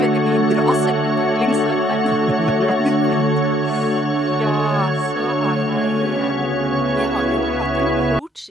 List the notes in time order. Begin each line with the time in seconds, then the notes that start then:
Already playing: D3 A3 F#4 C#5
5.55 C#2 C#3
5.79 B3
6.58 E4